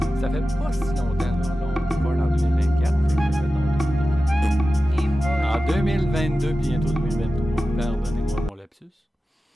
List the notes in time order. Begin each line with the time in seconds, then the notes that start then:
Already playing: F1 D#3 F3 G#3 A#3 C4 G4 F5
0.02 cross-stick, shaker
0.49 shaker
0.73 shaker
0.82 cross-stick
0.96 shaker
1.20 cross-stick, shaker
1.44 shaker
1.76 cross-stick
1.91 cross-stick, shaker
1.96 C#3 D#3 C4
2.00 C#2 F4
2.11 G#3
2.27 D#4
2.36 F4, shaker
2.62 shaker
2.85 shaker
3.09 shaker
3.18 G#5, cross-stick
3.33 G#5, shaker
3.80 cross-stick, shaker
4.27 G#5, shaker
4.51 shaker
4.60 cross-stick
4.75 shaker
4.98 cross-stick, shaker
5.22 F5, shaker
5.54 cross-stick
5.69 cross-stick, shaker
5.74 D#1 C#3 D#3 G#3
5.82 F4
5.95 A#3
6.16 shaker
6.40 G#4, shaker
6.64 shaker
6.87 shaker
6.96 cross-stick
7.11 shaker
7.58 cross-stick, shaker
7.82 shaker
8.05 shaker
8.29 shaker
8.38 cross-stick